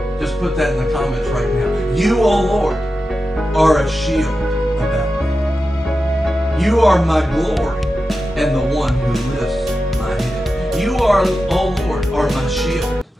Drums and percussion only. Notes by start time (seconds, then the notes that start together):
7.57 kick
7.83 kick
8.10 snare
8.88 kick
9.15 snare
9.67 closed hi-hat
9.93 kick, closed hi-hat
10.19 snare, closed hi-hat
10.46 kick, closed hi-hat
10.72 closed hi-hat
10.99 kick, closed hi-hat
11.25 snare, closed hi-hat
11.51 kick, closed hi-hat
11.77 kick, closed hi-hat
12.03 kick, closed hi-hat
12.29 snare, closed hi-hat
12.57 closed hi-hat
12.69 snare
12.82 closed hi-hat